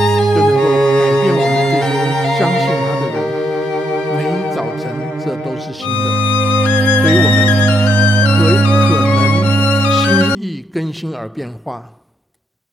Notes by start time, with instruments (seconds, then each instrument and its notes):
Already playing: cello G#2, viola G#4, violin G#5 A#5
0.18 violin G#5
0.58 cello C#3, violin C#5 A#5
1.39 violin F5
1.81 viola A#4, violin G5 A#5
2.24 violin F5
2.67 violin C#5
3.14 cello D#3, viola G4, violin A#4 G5
5.83 cello G#2, viola C4, violin C5 D#6
6.66 violin G#6
7.05 violin D#5 A#6
7.48 violin G#6
7.68 violin F6
7.87 violin G6
8.24 viola C#4, violin C#5 F6
8.66 violin D#6
9.05 violin C#6
9.44 viola C#4, violin C#5 F6
9.85 violin D#6
10.05 violin G6
10.21 violin F6